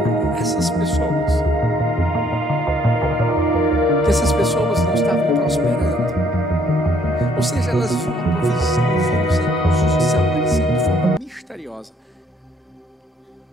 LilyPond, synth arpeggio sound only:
\new Staff \with { instrumentName = "Synth arpeggio sound" } { \clef bass \time 4/4 \key bes \phrygian \tempo 4 = 86 bes,16 d,16 bes,16 f,16 f,16 d,16 d16 d,16 d,16 bes,16 bes,16 f,16 bes,16 bes,16 d16 d,16 | bes,16 d,16 bes,16 f,16 f,16 d,16 d16 d,16 d,16 bes,16 bes,16 f,16 bes,16 bes,16 d16 d,16 | b,16 dis,16 b,16 fis,16 fis,16 f,16 dis16 f,16 dis,16 b,16 b,16 fis,16 b,16 b,16 dis16 f,16 | b,16 dis,16 b,16 fis,16 fis,16 f,16 dis16 f,16 dis,16 b,16 fis,16 dis16 dis,16 b,16 fis,16 fis16 | }